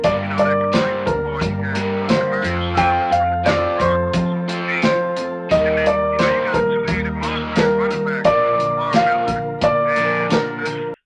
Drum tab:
HH |xxxxxxxx|xxxxxxxx|xxxxxxxx|xxxxxxxx|
SD |--o---o-|--o---o-|--o---o-|--o---o-|
BD |o--oo---|o--oo---|o--oo---|o--oo---|